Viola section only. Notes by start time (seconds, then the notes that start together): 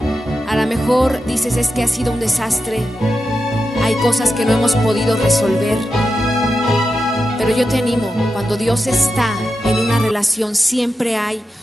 0.02 D4
0.27 D4
0.51 D4
0.75 D4
1.00 D4
1.26 D4
1.50 D4
1.75 D4
2.00 D4
2.26 D4
2.51 D4
2.77 D4
3.01 C#5
4.00 B4
4.48 A4
4.96 B4
5.45 C#5
5.94 E5
7.42 B4
9.40 C#5
9.88 A4